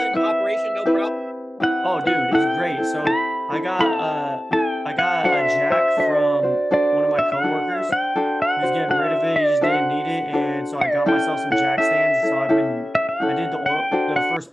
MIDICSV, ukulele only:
0, 0, Header, 1, 2, 480
1, 0, Start_track
1, 0, Tempo, 725514
1, 1538, Time_signature, 4, 2, 24, 8
1, 9505, End_track
2, 0, Start_track
2, 0, Title_t, "Ukulele"
2, 0, Program_c, 0, 24
2, 0, Note_on_c, 0, 60, 41
2, 0, Note_on_c, 0, 64, 47
2, 0, Note_on_c, 0, 71, 53
2, 83, Note_off_c, 0, 60, 0
2, 87, Note_on_c, 0, 67, 56
2, 89, Note_off_c, 0, 64, 0
2, 91, Note_on_c, 0, 60, 60
2, 92, Note_off_c, 0, 71, 0
2, 97, Note_on_c, 0, 64, 63
2, 101, Note_on_c, 0, 71, 62
2, 563, Note_off_c, 0, 67, 0
2, 565, Note_off_c, 0, 71, 0
2, 565, Note_on_c, 0, 67, 73
2, 567, Note_off_c, 0, 60, 0
2, 569, Note_off_c, 0, 64, 0
2, 570, Note_on_c, 0, 60, 79
2, 571, Note_on_c, 0, 64, 77
2, 573, Note_on_c, 0, 71, 94
2, 1055, Note_off_c, 0, 71, 0
2, 1056, Note_off_c, 0, 67, 0
2, 1058, Note_off_c, 0, 60, 0
2, 1058, Note_on_c, 0, 67, 56
2, 1060, Note_on_c, 0, 60, 61
2, 1062, Note_off_c, 0, 64, 0
2, 1065, Note_on_c, 0, 64, 59
2, 1068, Note_on_c, 0, 71, 63
2, 1341, Note_off_c, 0, 71, 0
2, 1349, Note_on_c, 0, 71, 48
2, 1351, Note_off_c, 0, 64, 0
2, 1357, Note_off_c, 0, 60, 0
2, 1359, Note_off_c, 0, 67, 0
2, 1359, Note_on_c, 0, 64, 40
2, 1365, Note_on_c, 0, 60, 44
2, 1528, Note_off_c, 0, 64, 0
2, 1529, Note_off_c, 0, 60, 0
2, 1530, Note_on_c, 0, 67, 74
2, 1533, Note_off_c, 0, 71, 0
2, 1536, Note_on_c, 0, 64, 83
2, 1537, Note_on_c, 0, 60, 74
2, 1543, Note_on_c, 0, 69, 85
2, 1828, Note_off_c, 0, 69, 0
2, 1835, Note_off_c, 0, 67, 0
2, 1836, Note_on_c, 0, 69, 48
2, 1837, Note_off_c, 0, 64, 0
2, 1839, Note_off_c, 0, 60, 0
2, 1845, Note_on_c, 0, 64, 49
2, 1850, Note_on_c, 0, 60, 49
2, 2007, Note_off_c, 0, 60, 0
2, 2012, Note_off_c, 0, 64, 0
2, 2013, Note_on_c, 0, 67, 61
2, 2014, Note_off_c, 0, 69, 0
2, 2015, Note_on_c, 0, 60, 60
2, 2020, Note_on_c, 0, 64, 60
2, 2022, Note_on_c, 0, 69, 75
2, 2308, Note_off_c, 0, 69, 0
2, 2316, Note_on_c, 0, 69, 46
2, 2317, Note_off_c, 0, 64, 0
2, 2317, Note_off_c, 0, 67, 0
2, 2318, Note_off_c, 0, 60, 0
2, 2325, Note_on_c, 0, 64, 41
2, 2332, Note_on_c, 0, 60, 39
2, 2498, Note_off_c, 0, 69, 0
2, 2502, Note_off_c, 0, 60, 0
2, 2503, Note_off_c, 0, 64, 0
2, 2507, Note_on_c, 0, 67, 72
2, 2510, Note_on_c, 0, 60, 79
2, 2512, Note_on_c, 0, 64, 80
2, 2515, Note_on_c, 0, 69, 87
2, 2975, Note_off_c, 0, 67, 0
2, 2983, Note_on_c, 0, 67, 52
2, 2984, Note_off_c, 0, 64, 0
2, 2985, Note_off_c, 0, 60, 0
2, 2987, Note_on_c, 0, 60, 63
2, 2992, Note_on_c, 0, 64, 63
2, 2993, Note_off_c, 0, 69, 0
2, 2996, Note_on_c, 0, 69, 75
2, 3460, Note_off_c, 0, 67, 0
2, 3463, Note_off_c, 0, 69, 0
2, 3463, Note_on_c, 0, 69, 74
2, 3465, Note_off_c, 0, 60, 0
2, 3468, Note_off_c, 0, 64, 0
2, 3468, Note_on_c, 0, 62, 86
2, 3472, Note_on_c, 0, 66, 89
2, 3476, Note_on_c, 0, 72, 85
2, 3764, Note_off_c, 0, 69, 0
2, 3764, Note_off_c, 0, 72, 0
2, 3767, Note_off_c, 0, 62, 0
2, 3769, Note_off_c, 0, 66, 0
2, 3772, Note_on_c, 0, 72, 58
2, 3782, Note_on_c, 0, 66, 49
2, 3785, Note_on_c, 0, 62, 43
2, 3947, Note_off_c, 0, 62, 0
2, 3948, Note_off_c, 0, 72, 0
2, 3949, Note_on_c, 0, 69, 60
2, 3953, Note_off_c, 0, 66, 0
2, 3955, Note_on_c, 0, 62, 64
2, 3961, Note_on_c, 0, 66, 56
2, 3964, Note_on_c, 0, 72, 57
2, 4246, Note_off_c, 0, 72, 0
2, 4248, Note_off_c, 0, 69, 0
2, 4251, Note_off_c, 0, 62, 0
2, 4253, Note_off_c, 0, 66, 0
2, 4254, Note_on_c, 0, 72, 41
2, 4261, Note_on_c, 0, 66, 43
2, 4267, Note_on_c, 0, 62, 35
2, 4429, Note_off_c, 0, 72, 0
2, 4433, Note_off_c, 0, 66, 0
2, 4434, Note_off_c, 0, 62, 0
2, 4438, Note_on_c, 0, 69, 76
2, 4442, Note_on_c, 0, 62, 83
2, 4445, Note_on_c, 0, 66, 79
2, 4445, Note_on_c, 0, 72, 82
2, 4913, Note_off_c, 0, 69, 0
2, 4914, Note_off_c, 0, 62, 0
2, 4916, Note_off_c, 0, 66, 0
2, 4916, Note_off_c, 0, 72, 0
2, 4916, Note_on_c, 0, 69, 57
2, 4923, Note_on_c, 0, 62, 58
2, 4927, Note_on_c, 0, 66, 58
2, 4931, Note_on_c, 0, 72, 61
2, 5212, Note_off_c, 0, 69, 0
2, 5213, Note_off_c, 0, 72, 0
2, 5215, Note_off_c, 0, 62, 0
2, 5217, Note_off_c, 0, 66, 0
2, 5221, Note_on_c, 0, 72, 50
2, 5234, Note_on_c, 0, 62, 41
2, 5392, Note_off_c, 0, 62, 0
2, 5393, Note_off_c, 0, 72, 0
2, 5396, Note_on_c, 0, 69, 72
2, 5400, Note_on_c, 0, 62, 77
2, 5404, Note_on_c, 0, 66, 72
2, 5406, Note_on_c, 0, 72, 86
2, 5692, Note_off_c, 0, 69, 0
2, 5694, Note_off_c, 0, 62, 0
2, 5696, Note_off_c, 0, 66, 0
2, 5697, Note_off_c, 0, 72, 0
2, 5706, Note_on_c, 0, 72, 52
2, 5710, Note_on_c, 0, 66, 48
2, 5718, Note_on_c, 0, 62, 44
2, 5876, Note_off_c, 0, 72, 0
2, 5877, Note_on_c, 0, 69, 57
2, 5878, Note_off_c, 0, 62, 0
2, 5878, Note_off_c, 0, 66, 0
2, 5886, Note_on_c, 0, 62, 62
2, 5891, Note_on_c, 0, 66, 62
2, 5892, Note_on_c, 0, 72, 67
2, 6356, Note_off_c, 0, 62, 0
2, 6357, Note_off_c, 0, 69, 0
2, 6359, Note_off_c, 0, 66, 0
2, 6359, Note_off_c, 0, 72, 0
2, 6359, Note_on_c, 0, 69, 70
2, 6364, Note_on_c, 0, 62, 81
2, 6365, Note_on_c, 0, 66, 76
2, 6369, Note_on_c, 0, 72, 83
2, 6831, Note_off_c, 0, 62, 0
2, 6831, Note_off_c, 0, 69, 0
2, 6834, Note_on_c, 0, 69, 62
2, 6835, Note_off_c, 0, 66, 0
2, 6837, Note_off_c, 0, 72, 0
2, 6839, Note_on_c, 0, 62, 67
2, 6844, Note_on_c, 0, 66, 63
2, 6846, Note_on_c, 0, 72, 66
2, 7311, Note_off_c, 0, 62, 0
2, 7313, Note_off_c, 0, 66, 0
2, 7313, Note_off_c, 0, 69, 0
2, 7315, Note_off_c, 0, 72, 0
2, 7316, Note_on_c, 0, 67, 75
2, 7319, Note_on_c, 0, 61, 84
2, 7320, Note_on_c, 0, 64, 89
2, 7323, Note_on_c, 0, 69, 90
2, 7603, Note_off_c, 0, 69, 0
2, 7608, Note_off_c, 0, 64, 0
2, 7609, Note_off_c, 0, 67, 0
2, 7611, Note_off_c, 0, 61, 0
2, 7611, Note_on_c, 0, 69, 53
2, 7616, Note_on_c, 0, 64, 49
2, 7623, Note_on_c, 0, 61, 47
2, 7786, Note_off_c, 0, 69, 0
2, 7788, Note_off_c, 0, 61, 0
2, 7789, Note_off_c, 0, 64, 0
2, 7790, Note_on_c, 0, 67, 63
2, 7795, Note_on_c, 0, 61, 57
2, 7799, Note_on_c, 0, 64, 61
2, 7802, Note_on_c, 0, 69, 66
2, 8082, Note_off_c, 0, 69, 0
2, 8085, Note_off_c, 0, 67, 0
2, 8088, Note_off_c, 0, 61, 0
2, 8090, Note_off_c, 0, 64, 0
2, 8090, Note_on_c, 0, 69, 43
2, 8098, Note_on_c, 0, 64, 38
2, 8104, Note_on_c, 0, 61, 34
2, 8258, Note_off_c, 0, 61, 0
2, 8260, Note_off_c, 0, 64, 0
2, 8263, Note_on_c, 0, 67, 73
2, 8265, Note_off_c, 0, 69, 0
2, 8266, Note_on_c, 0, 61, 79
2, 8268, Note_on_c, 0, 64, 88
2, 8272, Note_on_c, 0, 69, 76
2, 8725, Note_off_c, 0, 67, 0
2, 8733, Note_on_c, 0, 67, 56
2, 8734, Note_off_c, 0, 61, 0
2, 8736, Note_off_c, 0, 64, 0
2, 8742, Note_on_c, 0, 61, 65
2, 8744, Note_on_c, 0, 64, 57
2, 8746, Note_off_c, 0, 69, 0
2, 8748, Note_on_c, 0, 69, 74
2, 9203, Note_off_c, 0, 67, 0
2, 9205, Note_off_c, 0, 69, 0
2, 9205, Note_on_c, 0, 69, 72
2, 9207, Note_off_c, 0, 61, 0
2, 9210, Note_on_c, 0, 62, 84
2, 9213, Note_off_c, 0, 64, 0
2, 9215, Note_on_c, 0, 66, 85
2, 9215, Note_on_c, 0, 72, 78
2, 9501, Note_off_c, 0, 72, 0
2, 9505, Note_off_c, 0, 62, 0
2, 9505, Note_off_c, 0, 66, 0
2, 9505, Note_off_c, 0, 69, 0
2, 9505, End_track
0, 0, End_of_file